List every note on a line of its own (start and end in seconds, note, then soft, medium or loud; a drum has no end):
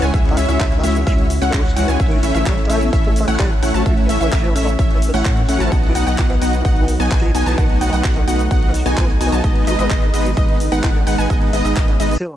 0.00 0.11 C#2 loud
0.00 1.96 C#3 medium
0.00 0.11 G#3 medium
0.00 5.68 C#4 medium
0.00 0.11 C#4 medium
0.00 5.68 E4 medium
0.00 0.11 E4 medium
0.00 0.12 G#4 medium
0.00 0.11 C#5 medium
0.00 0.11 G#5 medium
0.00 closed hi-hat medium
0.00 sub drop medium
0.00 shaker soft
0.14 0.35 C#2 loud
0.14 0.34 E4 medium
0.14 1.98 F#4 medium
0.14 0.34 C#5 medium
0.14 0.34 E5 medium
0.14 0.34 E5 loud
0.14 kick loud
0.14 closed hi-hat medium
0.14 shaker soft
0.25 closed hi-hat soft
0.37 0.46 C#2 loud
0.37 0.46 G#3 medium
0.37 0.46 C#4 medium
0.37 0.46 E4 medium
0.37 0.46 C#5 medium
0.37 0.46 E5 loud
0.37 open hi-hat loud
0.37 shaker medium
0.49 0.58 C#2 loud
0.49 0.59 G#3 medium
0.49 0.59 C#4 medium
0.49 0.59 E4 medium
0.49 0.59 C#5 medium
0.49 0.58 E5 medium
0.49 0.59 E5 medium
0.49 closed hi-hat medium
0.49 shaker soft
0.60 0.81 C#2 medium
0.60 0.74 E5 loud
0.60 kick loud
0.60 clap loud
0.60 closed hi-hat medium
0.60 shaker soft
0.72 closed hi-hat soft
0.83 1.04 C#2 medium
0.83 0.97 G#3 medium
0.83 0.97 C#4 medium
0.83 0.97 E4 medium
0.83 0.97 C#5 medium
0.83 0.97 E5 loud
0.83 open hi-hat medium
0.83 shaker medium
0.95 closed hi-hat medium
0.95 shaker soft
1.07 1.39 C#2 medium
1.07 1.27 G#3 loud
1.07 1.27 C#4 medium
1.07 1.27 E4 medium
1.07 1.27 C#5 medium
1.07 1.26 E5 loud
1.07 1.27 E5 loud
1.07 kick loud
1.07 closed hi-hat medium
1.07 shaker soft
1.18 closed hi-hat soft
1.30 open hi-hat loud
1.30 shaker medium
1.42 1.51 C#2 medium
1.42 1.52 G#3 medium
1.42 1.52 C#4 medium
1.42 1.52 E4 medium
1.42 1.52 C#5 medium
1.42 1.51 F#5 loud
1.42 1.52 F#5 loud
1.42 closed hi-hat medium
1.42 shaker soft
1.53 1.74 C#2 medium
1.53 1.67 G#3 medium
1.53 1.67 F#5 loud
1.53 kick loud
1.53 clap loud
1.53 closed hi-hat medium
1.53 shaker soft
1.76 1.86 C#2 loud
1.76 1.86 G#3 medium
1.76 1.86 C#4 medium
1.76 1.86 E4 medium
1.76 1.86 C#5 medium
1.76 1.86 F#5 loud
1.76 open hi-hat loud
1.76 shaker medium
1.88 1.98 C#2 medium
1.88 1.97 G#3 medium
1.88 1.97 C#4 medium
1.88 1.97 E4 medium
1.88 1.97 C#5 medium
1.88 1.97 G#5 medium
1.88 closed hi-hat medium
1.88 shaker soft
2.00 2.21 A1 loud
2.00 5.68 A3 medium
2.00 2.20 A3 medium
2.00 2.20 E4 medium
2.00 2.20 C#5 medium
2.00 2.20 E5 loud
2.00 kick loud
2.00 closed hi-hat medium
2.00 shaker soft
2.11 closed hi-hat soft
2.23 2.32 A1 loud
2.23 2.32 A3 loud
2.23 2.32 C#4 medium
2.23 2.32 E4 medium
2.23 2.32 C#5 medium
2.23 2.32 E5 loud
2.23 open hi-hat loud
2.23 shaker medium
2.35 2.44 A1 loud
2.35 2.45 A3 medium
2.35 2.45 C#4 medium
2.35 2.45 E4 medium
2.35 2.45 C#5 medium
2.35 2.45 E5 medium
2.35 closed hi-hat medium
2.35 shaker soft
2.46 2.67 A1 medium
2.46 2.60 A3 medium
2.46 2.60 C#4 medium
2.46 2.60 E4 medium
2.46 2.60 C#5 medium
2.46 2.60 E5 loud
2.46 kick loud
2.46 clap loud
2.46 closed hi-hat medium
2.46 shaker soft
2.58 closed hi-hat soft
2.69 2.91 A1 medium
2.69 2.83 A3 medium
2.69 2.83 C#4 medium
2.69 2.83 E4 medium
2.69 2.83 C#5 medium
2.69 2.83 E5 medium
2.69 open hi-hat loud
2.69 shaker medium
2.81 closed hi-hat medium
2.81 shaker soft
2.93 3.25 A1 loud
2.93 3.13 A3 loud
2.93 3.13 C#4 medium
2.93 3.13 E4 medium
2.93 3.13 C#5 medium
2.93 3.13 E5 loud
2.93 kick loud
2.93 closed hi-hat medium
2.93 shaker soft
3.05 closed hi-hat soft
3.16 open hi-hat loud
3.16 shaker medium
3.28 3.37 A1 medium
3.28 3.38 A3 loud
3.28 3.38 C#4 medium
3.28 3.38 E4 medium
3.28 3.38 C#5 medium
3.28 3.38 F#5 loud
3.28 closed hi-hat medium
3.28 shaker soft
3.39 3.60 A1 loud
3.39 3.53 C#4 medium
3.39 3.53 E4 medium
3.39 3.53 C#5 medium
3.39 3.53 F#5 loud
3.39 kick loud
3.39 clap loud
3.39 closed hi-hat medium
3.39 shaker soft
3.63 3.72 A1 loud
3.63 3.72 A3 medium
3.63 3.72 C#4 medium
3.63 3.72 E4 medium
3.63 3.72 C#5 medium
3.63 3.72 F#5 loud
3.63 open hi-hat loud
3.63 shaker medium
3.74 3.84 A1 loud
3.74 3.83 A3 medium
3.74 3.83 C#4 medium
3.74 3.83 E4 medium
3.74 3.83 C#5 medium
3.74 3.83 A5 medium
3.74 closed hi-hat soft
3.74 shaker soft
3.86 4.07 A1 loud
3.86 4.06 A3 medium
3.86 4.06 E4 medium
3.86 4.06 E5 loud
3.86 4.06 E5 medium
3.86 kick loud
3.86 closed hi-hat medium
3.86 shaker soft
3.98 closed hi-hat soft
4.09 4.18 A1 loud
4.09 4.18 A3 loud
4.09 4.18 C#4 medium
4.09 4.18 E4 medium
4.09 4.18 C#5 medium
4.09 4.18 E5 loud
4.09 open hi-hat loud
4.09 shaker medium
4.21 4.30 A1 loud
4.21 4.31 A3 medium
4.21 4.31 C#4 medium
4.21 4.31 E4 medium
4.21 4.31 C#5 medium
4.21 4.31 E5 medium
4.21 4.31 E5 loud
4.21 closed hi-hat soft
4.21 shaker soft
4.32 4.53 A1 loud
4.32 4.46 A3 medium
4.32 4.46 C#4 medium
4.32 4.46 E4 medium
4.32 4.46 E5 loud
4.32 kick loud
4.32 clap loud
4.32 closed hi-hat medium
4.32 shaker soft
4.44 closed hi-hat soft
4.56 4.77 A1 medium
4.56 4.69 A3 medium
4.56 4.69 C#4 medium
4.56 4.69 E4 medium
4.56 4.69 C#5 medium
4.56 4.69 E5 loud
4.56 4.69 E5 medium
4.56 open hi-hat loud
4.56 shaker medium
4.67 closed hi-hat soft
4.67 shaker soft
4.79 5.11 A1 loud
4.79 4.99 A3 loud
4.79 4.99 C#4 medium
4.79 4.99 E4 medium
4.79 4.99 C#5 medium
4.79 4.99 E5 loud
4.79 kick loud
4.79 closed hi-hat medium
4.79 shaker soft
4.91 closed hi-hat soft
5.02 open hi-hat loud
5.02 shaker medium
5.14 5.23 A1 medium
5.14 5.24 A3 loud
5.14 5.24 C#4 medium
5.14 5.24 E4 medium
5.14 5.24 C#5 medium
5.14 5.24 F#5 loud
5.14 closed hi-hat soft
5.14 shaker soft
5.25 5.46 A2 medium
5.25 5.39 A3 medium
5.25 5.39 C#4 medium
5.25 5.39 E4 medium
5.25 5.39 C#5 medium
5.25 5.39 F#5 loud
5.25 kick loud
5.25 clap loud
5.25 closed hi-hat medium
5.25 shaker soft
5.37 closed hi-hat soft
5.49 5.58 A1 loud
5.49 5.59 A3 medium
5.49 5.59 C#4 medium
5.49 5.59 E4 medium
5.49 5.59 C#5 medium
5.49 5.58 F#5 loud
5.49 5.59 F#5 loud
5.49 open hi-hat loud
5.49 shaker medium
5.60 5.70 A1 loud
5.60 5.69 A3 medium
5.60 5.69 C#4 medium
5.60 5.69 E4 medium
5.60 5.69 C#5 medium
5.60 5.69 A5 medium
5.60 closed hi-hat soft
5.60 shaker soft
5.72 5.93 B1 loud
5.72 9.40 F#3 medium
5.72 7.56 B3 medium
5.72 12.18 D#4 medium
5.72 5.92 D#4 medium
5.72 5.92 F#4 medium
5.72 5.92 D#5 medium
5.72 5.92 F#5 loud
5.72 5.92 F#5 medium
5.72 kick loud
5.72 closed hi-hat medium
5.72 shaker soft
5.84 closed hi-hat soft
5.95 6.04 B1 medium
5.95 6.04 B3 loud
5.95 6.04 D#4 medium
5.95 6.04 F#4 medium
5.95 6.04 D#5 medium
5.95 6.04 F#5 loud
5.95 open hi-hat loud
5.95 shaker medium
6.07 6.16 B1 loud
6.07 6.17 B3 medium
6.07 6.17 D#4 medium
6.07 6.17 F#4 medium
6.07 6.17 D#5 medium
6.07 6.17 F#5 medium
6.07 closed hi-hat medium
6.07 shaker soft
6.18 6.39 B1 loud
6.18 6.32 D#4 medium
6.18 6.32 F#4 medium
6.18 6.32 D#5 medium
6.18 6.32 F#5 loud
6.18 kick loud
6.18 clap loud
6.18 closed hi-hat medium
6.18 shaker soft
6.30 closed hi-hat soft
6.42 6.63 B1 medium
6.42 6.55 B3 medium
6.42 6.55 D#4 medium
6.42 6.55 F#4 medium
6.42 6.55 D#5 medium
6.42 6.55 F#5 loud
6.42 6.55 F#5 medium
6.42 open hi-hat medium
6.42 shaker medium
6.53 closed hi-hat soft
6.53 shaker soft
6.65 6.97 B1 loud
6.65 6.85 B3 loud
6.65 6.85 D#4 medium
6.65 6.85 F#4 medium
6.65 6.85 D#5 medium
6.65 6.85 F#5 loud
6.65 kick loud
6.65 closed hi-hat medium
6.65 shaker soft
6.76 closed hi-hat soft
6.88 open hi-hat loud
6.88 shaker medium
7.00 7.09 B1 loud
7.00 7.10 B3 loud
7.00 7.10 D#4 medium
7.00 7.10 F#4 medium
7.00 7.10 D#5 medium
7.00 7.10 G#5 loud
7.00 closed hi-hat soft
7.00 shaker soft
7.11 7.32 B1 loud
7.11 7.25 B3 medium
7.11 7.25 D#4 medium
7.11 7.25 F#4 medium
7.11 7.25 D#5 medium
7.11 7.25 G#5 loud
7.11 kick loud
7.11 clap loud
7.11 closed hi-hat medium
7.11 shaker soft
7.35 7.44 B1 loud
7.35 7.45 B3 medium
7.35 7.45 D#4 medium
7.35 7.45 F#4 medium
7.35 7.45 D#5 medium
7.35 7.45 G#5 loud
7.35 open hi-hat medium
7.35 shaker medium
7.46 7.56 B1 loud
7.46 7.55 B3 medium
7.46 7.55 D#4 medium
7.46 7.55 F#4 medium
7.46 7.55 D#5 medium
7.46 7.55 A5 medium
7.46 closed hi-hat medium
7.46 shaker soft
7.58 7.79 B1 loud
7.58 9.42 A3 medium
7.58 7.78 B3 medium
7.58 7.78 D#4 medium
7.58 7.78 F#4 medium
7.58 7.78 D#5 medium
7.58 7.78 F#5 loud
7.58 7.78 F#5 medium
7.58 kick loud
7.58 closed hi-hat medium
7.58 shaker soft
7.70 closed hi-hat soft
7.81 7.90 B1 loud
7.81 7.90 B3 medium
7.81 7.90 D#4 medium
7.81 7.90 F#4 medium
7.81 7.90 D#5 medium
7.81 7.90 F#5 loud
7.81 open hi-hat loud
7.81 shaker medium
7.93 8.02 B1 loud
7.93 8.03 B3 medium
7.93 8.03 D#4 medium
7.93 8.03 F#4 medium
7.93 8.03 D#5 medium
7.93 8.03 F#5 medium
7.93 closed hi-hat medium
7.93 shaker soft
8.04 8.25 B1 loud
8.04 8.18 B3 medium
8.04 8.18 D#4 medium
8.04 8.18 F#4 medium
8.04 8.18 D#5 medium
8.04 8.18 F#5 loud
8.04 kick loud
8.04 clap loud
8.04 closed hi-hat medium
8.04 shaker soft
8.16 closed hi-hat soft
8.28 8.49 B1 medium
8.28 8.41 B3 medium
8.28 8.41 D#4 medium
8.28 8.41 F#4 medium
8.28 8.41 D#5 medium
8.28 8.41 F#5 loud
8.28 8.41 F#5 medium
8.28 open hi-hat medium
8.28 shaker medium
8.39 closed hi-hat medium
8.39 shaker soft
8.51 8.84 B1 medium
8.51 8.71 B3 loud
8.51 8.71 D#4 medium
8.51 8.71 F#4 medium
8.51 8.71 D#5 medium
8.51 8.71 F#5 loud
8.51 kick loud
8.51 closed hi-hat medium
8.51 shaker soft
8.63 closed hi-hat soft
8.74 open hi-hat loud
8.74 shaker medium
8.86 8.95 B1 medium
8.86 8.96 B3 loud
8.86 8.96 D#4 medium
8.86 8.96 F#4 medium
8.86 8.96 D#5 medium
8.86 8.96 G#5 loud
8.86 closed hi-hat medium
8.86 shaker soft
8.97 9.18 B1 medium
8.97 9.11 B3 loud
8.97 9.11 D#4 medium
8.97 9.11 F#4 medium
8.97 9.11 D#5 medium
8.97 9.11 G#5 loud
8.97 kick loud
8.97 clap loud
8.97 closed hi-hat medium
8.97 shaker soft
9.21 9.30 B1 loud
9.21 9.31 B3 medium
9.21 9.31 D#4 medium
9.21 9.31 F#4 medium
9.21 9.31 D#5 medium
9.21 9.31 G#5 loud
9.21 open hi-hat medium
9.21 shaker medium
9.32 9.42 B1 loud
9.32 9.41 B3 medium
9.32 9.41 D#4 medium
9.32 9.41 F#4 medium
9.32 9.41 D#5 medium
9.32 9.41 A5 medium
9.32 closed hi-hat medium
9.32 shaker soft
9.44 9.65 G#1 loud
9.44 12.18 G#3 medium
9.44 9.64 G#3 medium
9.44 12.18 B3 medium
9.44 9.64 B3 medium
9.44 9.64 D#4 medium
9.44 9.64 B4 medium
9.44 9.64 D#5 loud
9.44 kick loud
9.44 closed hi-hat medium
9.44 shaker soft
9.56 closed hi-hat soft
9.67 9.77 G#1 loud
9.67 9.76 G#3 medium
9.67 9.76 B3 medium
9.67 9.76 D#4 medium
9.67 9.76 B4 medium
9.67 9.76 D#5 loud
9.67 open hi-hat loud
9.67 shaker medium
9.79 9.88 G#1 loud
9.79 9.89 G#3 medium
9.79 9.89 B3 medium
9.79 9.89 D#4 medium
9.79 9.89 B4 medium
9.79 9.89 D#5 medium
9.79 closed hi-hat medium
9.79 shaker soft
9.90 10.11 G#1 loud
9.90 10.04 G#3 medium
9.90 10.04 B3 medium
9.90 10.04 D#4 medium
9.90 10.04 B4 medium
9.90 10.04 D#5 loud
9.90 kick loud
9.90 clap loud
9.90 closed hi-hat medium
9.90 shaker soft
10.02 closed hi-hat soft
10.14 10.35 G#1 medium
10.14 10.27 G#3 medium
10.14 10.27 B3 medium
10.14 10.27 D#4 medium
10.14 10.27 B4 medium
10.14 10.27 D#5 medium
10.14 open hi-hat medium
10.14 shaker medium
10.25 closed hi-hat medium
10.25 shaker soft
10.37 10.70 G#1 medium
10.37 10.57 G#3 loud
10.37 10.57 B3 medium
10.37 10.57 D#4 medium
10.37 10.57 B4 medium
10.37 10.57 D#5 loud
10.37 kick loud
10.37 closed hi-hat medium
10.37 shaker soft
10.49 closed hi-hat soft
10.60 open hi-hat loud
10.60 shaker medium
10.72 10.81 G#1 medium
10.72 10.82 G#3 loud
10.72 10.82 B3 medium
10.72 10.82 D#4 medium
10.72 10.82 B4 medium
10.72 10.82 F#5 loud
10.72 closed hi-hat medium
10.72 shaker soft
10.83 11.04 G#1 loud
10.83 10.97 G#3 medium
10.83 10.97 F#5 loud
10.83 kick loud
10.83 clap loud
10.83 closed hi-hat medium
10.83 shaker soft
11.07 11.16 G#1 loud
11.07 11.17 G#3 medium
11.07 11.17 B3 medium
11.07 11.17 D#4 medium
11.07 11.17 B4 medium
11.07 11.17 F#5 loud
11.07 open hi-hat medium
11.07 shaker medium
11.18 11.28 G#1 loud
11.18 11.27 G#3 medium
11.18 11.27 B3 medium
11.18 11.27 D#4 medium
11.18 11.27 B4 medium
11.18 11.27 G#5 medium
11.18 closed hi-hat medium
11.18 shaker soft
11.30 11.51 G#1 medium
11.30 11.51 G#3 medium
11.30 11.51 B3 medium
11.30 11.51 D#4 medium
11.30 11.51 B4 medium
11.30 11.50 D#5 loud
11.30 11.51 D#5 loud
11.30 kick loud
11.30 closed hi-hat medium
11.30 shaker soft
11.42 closed hi-hat soft
11.53 11.63 G#1 loud
11.53 11.62 G#3 loud
11.53 11.62 B3 medium
11.53 11.62 D#4 medium
11.53 11.62 B4 medium
11.53 11.62 D#5 loud
11.53 open hi-hat loud
11.53 shaker medium
11.65 11.74 G#1 loud
11.65 11.75 G#3 medium
11.65 11.75 B3 medium
11.65 11.75 D#4 medium
11.65 11.75 B4 medium
11.65 11.75 D#5 medium
11.65 closed hi-hat medium
11.65 shaker soft
11.76 11.98 G#1 loud
11.76 11.90 G#3 medium
11.76 11.90 B3 medium
11.76 11.90 D#4 medium
11.76 11.90 B4 medium
11.76 11.90 D#5 loud
11.76 kick loud
11.76 clap loud
11.76 closed hi-hat medium
11.76 shaker soft
11.88 closed hi-hat soft
12.00 12.18 G#1 medium
12.00 12.13 G#3 medium
12.00 12.13 B3 medium
12.00 12.13 D#4 medium
12.00 12.13 B4 medium
12.00 12.13 D#5 medium
12.00 open hi-hat medium
12.00 shaker medium
12.11 closed hi-hat medium
12.11 shaker soft